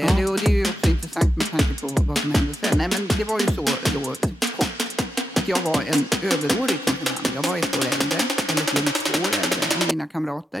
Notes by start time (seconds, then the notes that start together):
0.08 G#1, kick, snare, closed hi-hat
0.27 closed hi-hat
0.37 snare, closed hi-hat
0.46 kick, closed hi-hat
0.65 snare, closed hi-hat
0.83 kick, snare, closed hi-hat
1.03 closed hi-hat
1.13 closed hi-hat
1.21 kick, closed hi-hat
1.40 snare, closed hi-hat
1.46 closed hi-hat
1.59 kick, snare, closed hi-hat
1.78 closed hi-hat
1.89 closed hi-hat
1.97 kick, closed hi-hat
2.16 snare, closed hi-hat
2.34 kick, snare, closed hi-hat
2.54 closed hi-hat
2.64 snare, closed hi-hat
2.72 kick, closed hi-hat
2.91 snare, closed hi-hat
2.97 closed hi-hat
3.10 kick, snare, closed hi-hat
3.29 closed hi-hat
3.39 snare, closed hi-hat
3.48 kick, closed hi-hat
3.67 snare, closed hi-hat
3.85 kick, snare, closed hi-hat
4.04 closed hi-hat
4.15 closed hi-hat
4.23 kick, closed hi-hat
4.42 snare, closed hi-hat
4.47 closed hi-hat
4.61 A#1, kick, snare, closed hi-hat
4.80 snare, closed hi-hat
4.90 closed hi-hat
4.99 kick, snare, closed hi-hat
5.17 snare, closed hi-hat
5.36 kick, snare, closed hi-hat
5.55 snare, closed hi-hat
5.66 closed hi-hat
5.74 kick, snare, closed hi-hat
5.93 snare, open hi-hat
5.98 closed hi-hat
6.12 A#1, kick, snare, closed hi-hat
6.31 snare, closed hi-hat
6.41 closed hi-hat
6.49 kick, snare, closed hi-hat
6.68 snare, closed hi-hat
6.87 kick, snare, closed hi-hat
7.06 snare, closed hi-hat
7.16 closed hi-hat
7.25 kick, snare, closed hi-hat
7.44 F1, snare, open hi-hat
7.49 closed hi-hat
7.63 kick, snare, closed hi-hat
7.73 snare
7.81 snare, closed hi-hat
7.92 snare, closed hi-hat
8.00 kick, snare, closed hi-hat
8.11 snare
8.19 snare, closed hi-hat
8.30 snare
8.38 kick, snare, closed hi-hat
8.49 snare
8.57 snare, closed hi-hat
8.68 snare, closed hi-hat
8.76 kick, snare, closed hi-hat
8.86 snare
8.95 F1, snare, open hi-hat
9.00 closed hi-hat
9.05 snare
9.14 kick, snare, closed hi-hat
9.24 snare
9.33 snare, closed hi-hat
9.43 snare, closed hi-hat
9.51 kick, snare, closed hi-hat
9.62 snare
9.71 snare, closed hi-hat
9.81 snare